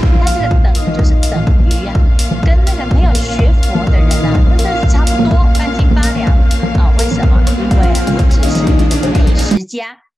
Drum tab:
HH |--o---o---o---o-|--o---o---o---o-|--o---o---o---o-|--o---o---o---o-|
CG |-O-----O-----O--|---O-----O-----O|-----O-----O----|-O-----O-----O--|
BD |o---o---o---o---|o---o---o---o---|o---o---o---o---|o---o---o---o---|

HH |xxoxxxoxxxoxxxox|
CG |-O-----O-----O--|
BD |o---o---o---o---|